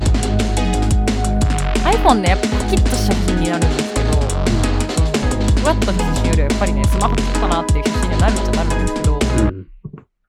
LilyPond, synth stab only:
\new Staff \with { instrumentName = "Synth stab" } { \time 4/4 \key gis \minor \tempo 4 = 177 <b dis' gis'>4. <b dis' gis'>4.~ <b dis' gis'>16 r8. | r4. <b dis' gis'>4.~ <b dis' gis'>16 <b dis' gis'>8.~ | <b dis' gis'>4. <b dis' gis'>4 <b dis' gis'>16 r8. <b dis' gis'>8 | r4. <b dis' gis'>4.~ <b dis' gis'>16 <b dis' gis'>8.~ |
<b dis' gis'>4. <b dis' gis'>4.~ <b dis' gis'>16 r8. | r4. <b dis' gis'>4.~ <b dis' gis'>16 <b dis' gis'>8.~ | <b dis' gis'>4. <b dis' gis'>4.~ <b dis' gis'>16 <b dis' gis'>8. | }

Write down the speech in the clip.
うん。わかる iPhone ねやっぱパキッとした写真になるんですけどうん。そのふわっとした写真よりはやっぱりねスマホで撮ったなっていう写真にはなるっちゃなるんですけど、うん。